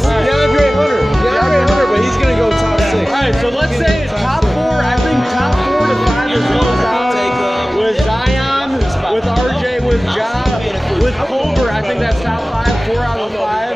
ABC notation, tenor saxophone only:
X:1
M:4/4
L:1/8
Q:1/4=109
K:F#m
V:1 name="Tenor saxophone"
A4 F2 F2 | E E2 C3 z2 | B,4 F2 D2 | F B,4 z3 |
z8 | z8 |]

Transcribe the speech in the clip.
DeAndre Hunter. DeAndre, DeAndre Hunter, Hunter. but he's gonna go top six. All right, so let's say gonna top six. four. I think top four to five is closed out Take, with Zion, with RJ, with Ja, with Culver. I think that's top five, four out of five.